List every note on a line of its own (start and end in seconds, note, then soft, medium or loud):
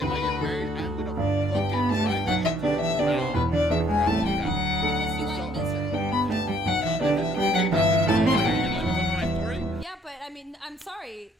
0.02 0.21 D2 medium
0.02 0.21 D3 soft
0.02 0.95 F#4 medium
0.02 0.42 B4 medium
0.22 0.39 A3 soft
0.22 0.39 D4 soft
0.22 0.39 F#4 soft
0.41 0.59 D2 soft
0.41 0.59 D3 medium
0.41 0.79 A4 medium
0.60 0.77 A3 soft
0.60 0.77 D4 soft
0.60 0.77 F#4 soft
0.80 0.98 D2 soft
0.80 0.98 D3 soft
0.98 1.15 A3 soft
0.98 1.15 D4 soft
0.98 1.15 F#4 soft
1.16 2.24 G1 soft
1.16 2.23 G2 medium
1.16 1.51 D3 medium
1.16 1.56 D5 medium
1.53 1.61 G3 medium
1.53 1.87 B3 soft
1.53 1.87 D4 soft
1.53 1.87 G4 medium
1.53 1.74 G5 medium
1.72 1.92 B3 medium
1.72 1.91 B5 medium
1.90 2.10 A3 medium
1.90 2.23 B3 soft
1.90 2.23 D4 soft
1.90 2.24 G4 soft
1.90 2.08 A5 loud
2.08 2.26 G3 medium
2.08 2.26 G5 medium
2.27 3.31 B1 medium
2.27 3.31 B2 medium
2.27 2.46 F#3 medium
2.27 2.34 F#5 loud
2.44 2.62 E3 medium
2.44 2.52 E5 medium
2.62 2.78 D3 medium
2.62 2.95 B3 medium
2.62 2.95 D4 medium
2.62 2.95 G4 medium
2.62 2.80 D5 medium
2.79 2.97 E3 medium
2.79 3.01 E5 loud
2.98 3.17 D3 medium
2.98 3.31 B3 medium
2.98 3.31 D4 medium
2.98 3.31 G4 medium
2.98 3.17 D5 medium
3.15 3.33 C3 medium
3.15 3.34 C5 medium
3.33 4.05 E1 medium
3.33 4.05 E2 medium
3.33 3.41 B2 medium
3.33 3.42 B4 loud
3.52 3.59 D3 medium
3.52 3.70 D5 medium
3.70 3.88 E3 medium
3.70 4.03 B3 medium
3.70 4.03 D4 medium
3.70 4.03 G#4 medium
3.70 3.78 E5 medium
3.88 3.96 G#3 medium
3.88 4.09 G#5 medium
4.07 4.43 A1 medium
4.07 4.43 A2 medium
4.07 4.41 G3 soft
4.07 4.25 A3 medium
4.07 4.41 C4 soft
4.07 4.41 A4 soft
4.07 4.25 A5 loud
4.25 4.33 G3 medium
4.25 4.43 G5 medium
4.44 5.54 D2 medium
4.44 5.54 D3 medium
4.44 5.36 F#3 medium
4.44 5.35 F#5 loud
4.82 5.15 A3 soft
4.82 5.16 D4 soft
4.82 5.16 A4 medium
5.19 5.53 A3 soft
5.19 5.53 D4 soft
5.19 5.53 A4 soft
5.56 6.62 G1 medium
5.56 6.62 G2 medium
5.56 5.90 D3 medium
5.56 5.96 D5 medium
5.93 6.13 G3 medium
5.93 6.26 B3 medium
5.93 6.26 D4 soft
5.93 6.26 G4 medium
5.93 6.11 G5 medium
6.12 6.28 B3 medium
6.12 6.19 B5 medium
6.29 6.36 A3 medium
6.29 6.62 B3 soft
6.29 6.62 D4 soft
6.29 6.62 G4 soft
6.29 6.48 A5 medium
6.47 6.55 G3 medium
6.47 6.69 G5 medium
6.65 7.69 B1 medium
6.65 7.69 B2 medium
6.65 6.73 F#3 medium
6.65 6.83 F#5 loud
6.83 7.00 E3 medium
6.83 7.01 E5 loud
7.00 7.20 D3 medium
7.00 7.33 B3 medium
7.00 7.33 D4 medium
7.00 7.33 G4 medium
7.00 7.19 D5 medium
7.18 7.36 E3 medium
7.18 7.36 E5 medium
7.36 7.53 G3 loud
7.36 7.69 B3 medium
7.36 7.69 D4 medium
7.36 7.69 G4 medium
7.36 7.54 G5 loud
7.54 7.72 F#3 loud
7.54 7.62 F#5 loud
7.72 8.07 G1 medium
7.72 8.07 G2 medium
7.72 8.10 E3 loud
7.72 8.05 B3 medium
7.72 8.05 E4 medium
7.72 8.08 E5 loud
8.08 8.44 A1 medium
8.08 8.44 A2 medium
8.08 8.42 A3 medium
8.08 8.28 A3 loud
8.08 8.42 C4 medium
8.08 8.42 E4 medium
8.08 8.16 A5 loud
8.27 8.37 C4 medium
8.27 8.36 C6 loud
8.35 8.47 G3 medium
8.35 8.46 G5 medium
8.45 8.82 B1 medium
8.45 8.82 B2 medium
8.45 8.83 F#3 medium
8.45 8.79 A3 soft
8.45 8.80 C4 medium
8.45 8.80 D#4 medium
8.45 8.82 F#5 medium
8.83 9.83 E1 medium
8.83 9.83 E2 medium
8.83 9.21 F#3 medium
8.83 9.23 F#5 medium
9.21 9.59 E3 soft
9.21 9.56 G3 soft
9.21 9.56 B3 soft
9.21 9.57 E4 soft
9.21 9.60 E5 medium
9.60 9.83 G3 soft
9.60 9.83 B3 soft
9.60 9.83 E4 soft